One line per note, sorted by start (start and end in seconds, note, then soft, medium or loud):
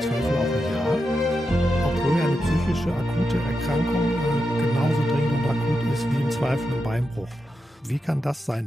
0.00 0.17 A#2 soft
0.00 0.22 A#3 soft
0.00 0.22 G4 soft
0.00 0.06 A#4 medium
0.00 0.21 F5 soft
0.13 0.23 D5 medium
0.22 0.57 D#2 soft
0.22 0.59 D#2 soft
0.22 0.83 C5 medium
0.22 1.05 D#5 soft
0.43 0.83 A#3 soft
0.43 0.83 G4 soft
0.64 1.01 D#2 soft
0.84 1.26 A#3 soft
0.84 1.26 G4 soft
0.84 0.93 A#4 medium
1.05 1.44 D#2 soft
1.05 1.48 C5 medium
1.05 1.48 G5 medium
1.27 1.48 A#3 soft
1.27 1.48 G4 soft
1.48 1.86 F1 soft
1.48 1.88 F2 soft
1.48 1.70 A#3 soft
1.48 1.70 F4 soft
1.48 1.93 C5 medium
1.48 1.94 F5 soft
1.71 2.17 A#3 soft
1.71 2.17 F4 soft
1.94 2.36 F2 soft
1.94 2.42 A#4 medium
1.94 2.41 A#5 soft
2.18 2.42 A#3 soft
2.18 2.42 F4 soft
2.41 2.84 F1 soft
2.41 2.86 F2 soft
2.41 2.66 A3 soft
2.41 2.66 F4 soft
2.41 2.66 A5 soft
2.67 2.92 A3 soft
2.67 2.92 F4 soft
2.92 6.74 A#1 soft
2.92 6.75 A#2 soft
2.92 6.75 D4 soft
2.92 6.75 A#4 soft
2.92 6.75 A#5 soft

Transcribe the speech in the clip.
Zweifel auch ein Jahr. Obwohl ja eine psychische akute Erkrankung äh, genauso dringend und akut ist wie im Zweifel ein Beinbruch. Wie kann das sein,